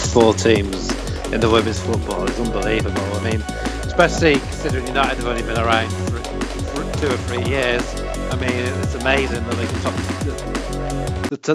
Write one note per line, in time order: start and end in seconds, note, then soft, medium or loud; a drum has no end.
0.00 0.54 F#2 medium
0.00 11.29 F#4 medium
0.00 11.29 C#5 medium
0.00 5.16 F#5 medium
0.00 kick loud
0.00 closed hi-hat medium
0.00 closed hi-hat loud
0.00 tambourine medium
0.12 snare medium
0.21 snare loud
0.21 closed hi-hat medium
0.21 ride medium
0.30 snare soft
0.30 tambourine soft
0.38 closed hi-hat medium
0.38 open hi-hat medium
0.38 tambourine medium
0.47 snare soft
0.55 1.40 F#1 loud
0.55 kick loud
0.55 closed hi-hat medium
0.55 ride medium
0.64 snare soft
0.64 tambourine soft
0.73 snare loud
0.73 closed hi-hat medium
0.73 closed hi-hat loud
0.73 tambourine medium
0.90 snare medium
0.90 snare loud
0.90 closed hi-hat medium
0.90 ride medium
0.99 snare loud
0.99 closed hi-hat medium
0.99 tambourine soft
1.07 kick medium
1.07 closed hi-hat loud
1.07 tambourine medium
1.16 snare medium
1.16 closed hi-hat medium
1.24 snare loud
1.24 closed hi-hat medium
1.24 ride medium
1.42 1.92 F#2 medium
1.42 kick loud
1.42 snare medium
1.42 closed hi-hat medium
1.42 closed hi-hat loud
1.42 tambourine medium
1.46 snare medium
1.46 closed hi-hat medium
1.50 snare medium
1.50 closed hi-hat medium
1.55 snare medium
1.55 closed hi-hat medium
1.59 snare loud
1.59 closed hi-hat medium
1.59 ride medium
1.68 kick medium
1.68 tambourine soft
1.76 snare medium
1.76 closed hi-hat medium
1.76 open hi-hat medium
1.76 tambourine medium
1.85 snare soft
1.93 2.78 F#1 loud
1.93 kick loud
1.93 closed hi-hat medium
1.93 ride medium
2.02 snare soft
2.02 tambourine soft
2.11 closed hi-hat medium
2.11 closed hi-hat loud
2.11 tambourine medium
2.19 closed hi-hat soft
2.28 snare loud
2.28 closed hi-hat medium
2.28 ride medium
2.37 tambourine soft
2.45 closed hi-hat medium
2.45 closed hi-hat loud
2.45 tambourine medium
2.62 closed hi-hat medium
2.62 ride medium
2.80 3.30 F#2 loud
2.80 kick loud
2.80 closed hi-hat medium
2.80 tambourine medium
2.88 snare medium
2.97 snare loud
2.97 closed hi-hat medium
2.97 closed hi-hat loud
2.97 ride medium
3.05 snare soft
3.05 tambourine soft
3.14 closed hi-hat medium
3.14 open hi-hat medium
3.14 tambourine medium
3.23 snare soft
3.31 kick loud
3.31 closed hi-hat medium
3.31 ride medium
3.40 snare soft
3.40 tambourine soft
3.49 4.33 A1 loud
3.49 closed hi-hat loud
3.49 open hi-hat medium
3.49 tambourine medium
3.66 snare loud
3.66 closed hi-hat medium
3.66 ride medium
3.74 tambourine soft
3.83 kick medium
3.83 closed hi-hat medium
3.83 tambourine medium
4.00 closed hi-hat medium
4.00 ride medium
4.09 closed hi-hat soft
4.09 tambourine soft
4.18 kick loud
4.18 closed hi-hat medium
4.18 tambourine medium
4.26 snare soft
4.35 4.68 G1 medium
4.35 snare loud
4.35 closed hi-hat medium
4.35 ride medium
4.43 kick medium
4.43 tambourine soft
4.52 snare medium
4.52 closed hi-hat medium
4.52 open hi-hat medium
4.52 tambourine medium
4.61 snare soft
4.69 5.54 F#1 loud
4.69 kick loud
4.69 closed hi-hat medium
4.69 ride medium
4.78 snare soft
4.78 tambourine soft
4.87 closed hi-hat medium
4.87 closed hi-hat loud
4.87 tambourine medium
4.95 closed hi-hat soft
5.04 snare loud
5.04 closed hi-hat medium
5.04 ride medium
5.12 10.67 E5 medium
5.12 tambourine soft
5.21 closed hi-hat medium
5.21 tambourine medium
5.38 closed hi-hat medium
5.38 ride medium
5.55 6.06 F#2 loud
5.55 kick loud
5.55 closed hi-hat medium
5.55 tambourine medium
5.64 snare medium
5.73 snare loud
5.73 closed hi-hat medium
5.73 ride medium
5.81 snare soft
5.81 tambourine soft
5.90 closed hi-hat medium
5.90 open hi-hat medium
5.90 tambourine medium
5.99 snare medium
6.07 6.92 F#1 medium
6.07 kick loud
6.07 closed hi-hat medium
6.07 ride medium
6.16 snare soft
6.16 tambourine soft
6.24 snare loud
6.24 closed hi-hat medium
6.24 closed hi-hat loud
6.24 tambourine medium
6.42 snare medium
6.42 snare loud
6.42 closed hi-hat medium
6.42 ride medium
6.50 snare loud
6.50 closed hi-hat medium
6.50 tambourine soft
6.59 kick medium
6.59 closed hi-hat medium
6.59 tambourine medium
6.68 snare medium
6.68 closed hi-hat medium
6.76 snare loud
6.76 closed hi-hat medium
6.76 ride medium
6.93 7.44 F#2 medium
6.93 kick loud
6.93 snare medium
6.93 closed hi-hat medium
6.93 tambourine medium
6.98 snare medium
6.98 closed hi-hat medium
7.02 snare medium
7.02 closed hi-hat medium
7.06 snare medium
7.06 closed hi-hat medium
7.11 snare loud
7.11 closed hi-hat medium
7.11 ride medium
7.19 kick medium
7.19 tambourine soft
7.28 snare medium
7.28 closed hi-hat medium
7.28 open hi-hat medium
7.28 tambourine medium
7.37 snare medium
7.37 zap medium
7.45 8.30 F#1 medium
7.45 kick loud
7.45 closed hi-hat medium
7.45 ride medium
7.54 snare soft
7.54 tambourine soft
7.62 closed hi-hat medium
7.62 closed hi-hat loud
7.62 tambourine medium
7.71 closed hi-hat soft
7.80 snare loud
7.80 closed hi-hat loud
7.80 closed hi-hat medium
7.80 ride medium
7.88 tambourine soft
7.97 closed hi-hat medium
7.97 tambourine medium
8.14 closed hi-hat medium
8.14 ride medium
8.31 8.82 F#2 loud
8.31 kick loud
8.31 closed hi-hat medium
8.31 tambourine medium
8.40 snare medium
8.49 snare loud
8.49 closed hi-hat medium
8.49 ride medium
8.57 snare soft
8.57 tambourine soft
8.66 closed hi-hat medium
8.66 open hi-hat medium
8.66 tambourine medium
8.75 snare soft
8.83 9.34 C#2 loud
8.83 kick loud
8.83 closed hi-hat medium
8.83 ride medium
8.92 snare soft
8.92 tambourine soft
9.00 closed hi-hat loud
9.00 open hi-hat medium
9.00 tambourine medium
9.18 snare loud
9.18 closed hi-hat medium
9.18 ride medium
9.26 tambourine soft
9.35 10.20 F#2 loud
9.35 kick medium
9.35 closed hi-hat medium
9.35 tambourine medium
9.52 snare medium
9.52 snare loud
9.52 closed hi-hat medium
9.52 ride medium
9.61 snare medium
9.61 closed hi-hat soft
9.61 tambourine soft
9.69 kick loud
9.69 snare loud
9.69 closed hi-hat medium
9.69 closed hi-hat loud
9.69 tambourine medium
9.75 snare medium
9.78 snare soft
9.87 snare medium
9.87 snare loud
9.87 closed hi-hat medium
9.87 ride medium
9.95 kick medium
9.95 snare loud
9.95 tambourine soft
10.04 snare medium
10.04 closed hi-hat medium
10.04 open hi-hat medium
10.04 tambourine medium
10.10 snare loud
10.12 snare soft
10.21 11.06 F#1 loud
10.21 11.29 C#3 medium
10.21 11.29 C#4 medium
10.21 11.29 F#4 medium
10.21 11.29 F#5 medium
10.21 kick loud
10.21 closed hi-hat medium
10.21 ride medium
10.30 snare soft
10.30 tambourine soft
10.38 closed hi-hat loud
10.38 closed hi-hat medium
10.38 tambourine medium
10.47 closed hi-hat soft
10.55 snare loud
10.55 closed hi-hat medium
10.55 ride medium
10.64 11.29 F#5 medium
10.64 tambourine soft
10.73 closed hi-hat medium
10.73 closed hi-hat loud
10.73 tambourine medium
10.90 closed hi-hat medium
10.90 ride medium
11.07 11.29 F#2 loud
11.07 kick loud
11.07 closed hi-hat loud
11.07 closed hi-hat medium
11.07 tambourine medium
11.16 snare medium
11.24 snare loud
11.24 closed hi-hat medium
11.24 ride medium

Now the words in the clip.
four teams in the women's football is unbelievable. I mean, especially considering United have only been around for for two or three years. I mean, it's amazing that they can top the the,